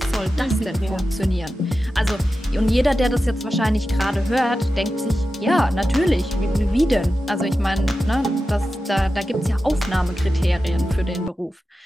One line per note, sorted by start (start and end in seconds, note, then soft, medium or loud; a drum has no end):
0.00 0.17 F#1 medium
0.00 1.19 F#3 medium
0.00 1.19 E4 medium
0.00 1.19 A4 medium
0.00 clap medium
0.00 closed hi-hat medium
0.14 clap medium
0.14 shaker soft
0.26 kick loud
0.26 shaker medium
0.38 closed hi-hat soft
0.38 shaker soft
0.50 0.58 C#2 loud
0.50 0.66 C#3 medium
0.50 0.66 E3 medium
0.50 0.66 F#3 medium
0.50 0.66 A3 loud
0.50 closed hi-hat medium
0.63 shaker soft
0.75 kick loud
0.75 shaker medium
0.87 shaker soft
0.99 1.13 F#1 medium
0.99 closed hi-hat medium
1.11 shaker soft
1.23 1.30 A#1 medium
1.23 8.93 G#3 medium
1.23 8.93 C#4 medium
1.23 8.93 A#4 medium
1.23 kick loud
1.23 shaker medium
1.47 closed hi-hat medium
1.59 1.75 F3 medium
1.59 1.75 G#3 medium
1.59 1.75 A#3 medium
1.59 1.75 C#4 medium
1.71 kick loud
1.71 shaker medium
1.84 shaker soft
1.96 2.10 A#1 loud
1.96 closed hi-hat medium
2.08 clap medium
2.20 2.27 G#1 medium
2.20 kick loud
2.20 shaker medium
2.32 shaker soft
2.44 3.09 F1 medium
2.44 closed hi-hat medium
2.68 kick loud
2.68 shaker medium
2.92 closed hi-hat medium
3.05 shaker soft
3.17 3.24 A#1 loud
3.17 kick loud
3.17 shaker medium
3.41 closed hi-hat medium
3.53 3.69 F3 medium
3.53 3.69 G#3 medium
3.53 3.69 A#3 medium
3.53 3.69 C#4 medium
3.65 kick loud
3.65 shaker medium
3.77 shaker soft
3.89 4.04 A#1 medium
3.89 closed hi-hat medium
4.01 clap medium
4.13 kick loud
4.13 shaker medium
4.25 shaker soft
4.37 closed hi-hat medium
4.62 kick loud
4.62 shaker medium
4.86 closed hi-hat medium
4.98 shaker soft
5.10 5.17 A#1 medium
5.10 kick loud
5.10 shaker medium
5.34 closed hi-hat medium
5.46 5.62 F3 medium
5.46 5.62 G#3 medium
5.46 5.62 A#3 medium
5.46 5.62 C#4 medium
5.58 kick loud
5.58 shaker medium
5.71 shaker soft
5.83 5.97 A#1 loud
5.83 closed hi-hat medium
5.95 clap medium
6.07 6.14 G#1 medium
6.07 kick loud
6.07 shaker medium
6.19 shaker soft
6.31 6.96 F1 medium
6.31 closed hi-hat medium
6.55 kick loud
6.55 shaker medium
6.79 closed hi-hat medium
6.92 shaker soft
7.04 7.11 A#1 loud
7.04 kick loud
7.04 shaker medium
7.28 closed hi-hat medium
7.40 7.56 F3 medium
7.40 7.56 G#3 medium
7.40 7.56 A#3 medium
7.40 7.56 C#4 medium
7.52 kick loud
7.52 shaker medium
7.64 shaker soft
7.76 7.91 A#1 medium
7.76 closed hi-hat medium
7.88 clap medium
8.00 kick loud
8.00 shaker medium
8.13 closed hi-hat soft
8.13 shaker soft
8.25 8.41 F3 medium
8.25 8.41 G#3 medium
8.25 8.41 A#3 medium
8.25 8.41 C#4 loud
8.25 closed hi-hat medium
8.37 shaker soft
8.49 kick loud
8.49 shaker medium
8.73 closed hi-hat medium
8.85 shaker soft
8.97 9.05 F#1 loud
8.97 11.28 F#3 medium
8.97 11.28 E4 medium
8.97 11.28 A4 medium
8.97 kick loud
8.97 shaker medium
9.21 closed hi-hat medium
9.34 9.49 C#3 medium
9.34 9.49 E3 medium
9.34 9.49 F#3 medium
9.34 9.49 A3 medium
9.46 kick loud
9.46 shaker medium
9.58 shaker soft
9.70 9.84 F#1 medium
9.70 closed hi-hat medium
9.82 clap medium
9.94 10.01 E1 medium
9.94 kick loud
9.94 shaker medium
10.06 shaker soft
10.18 10.83 C#2 medium
10.18 closed hi-hat medium
10.42 kick loud
10.42 shaker medium
10.67 closed hi-hat medium
10.79 shaker soft
10.91 10.98 F#1 loud
10.91 kick loud
10.91 shaker medium
11.15 closed hi-hat medium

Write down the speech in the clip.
soll das mhm, denn ja. funktionieren? Also, und jeder, der das jetzt wahrscheinlich gerade hört, denkt sich, ja, natürlich, wie, wie denn? Also ich meine, ne, das, da, da gibt es ja Aufnahmekriterien für den Beruf.